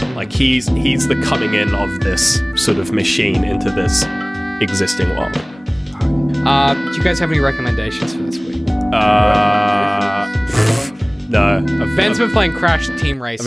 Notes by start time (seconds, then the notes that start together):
Already playing: E2 G3 B3 D4 F#5
0.00 snare, closed hi-hat
0.33 G1, kick, open hi-hat
0.53 closed hi-hat
0.66 D2 F#3 B3, kick, closed hi-hat
0.70 C4 E4
1.00 B4, closed hi-hat
1.35 snare, closed hi-hat
1.67 kick, closed hi-hat
1.99 D5, kick, closed hi-hat
2.22 snare
2.34 kick, closed hi-hat
2.53 A4
2.67 D2 F#3 B3 C4 E4, snare, closed hi-hat
3.00 closed hi-hat
3.20 D#2, closed hi-hat
3.32 E1 E2 G3 B3 D4, kick, closed hi-hat, shaker
3.37 F#5
3.66 G4, closed hi-hat, shaker
3.86 kick
4.01 snare, closed hi-hat, shaker
4.21 high woodblock
4.34 closed hi-hat, shaker
4.68 B4, closed hi-hat, shaker
5.00 kick, closed hi-hat, shaker
5.20 A1 A4
5.34 snare, closed hi-hat, shaker
5.66 G1, kick, open hi-hat, shaker
5.86 closed hi-hat
6.00 D2 F#3 B3 C4, kick, closed hi-hat, shaker
6.05 E4
6.34 B4, closed hi-hat, shaker
6.68 snare, closed hi-hat, shaker
6.87 high woodblock
7.00 kick, closed hi-hat, shaker
7.34 D5, kick, closed hi-hat, shaker
7.67 kick, closed hi-hat, shaker
7.88 A4
8.00 D2 F#3 B3 C4 E4, snare, closed hi-hat, shaker
8.33 open hi-hat, shaker
8.53 D#2, closed hi-hat
8.65 E1 E2 G3 B3, kick, closed hi-hat, shaker
8.69 D4 F#5
9.00 G4, closed hi-hat, shaker
9.19 kick
9.34 snare, closed hi-hat, shaker
9.54 high woodblock
9.67 closed hi-hat, shaker
10.00 B4, closed hi-hat, shaker
10.34 kick, closed hi-hat, shaker
10.54 A1 A4
10.67 snare, closed hi-hat, shaker
10.99 G1, kick, open hi-hat, shaker
11.20 closed hi-hat
11.33 D2 F#3 B3, kick, closed hi-hat, shaker
11.37 C4 E4
11.67 B4, closed hi-hat, shaker
12.01 snare, closed hi-hat, shaker
12.21 high woodblock
12.34 kick, closed hi-hat, shaker
12.66 D5, kick, closed hi-hat, shaker
12.88 snare
13.00 kick, closed hi-hat, shaker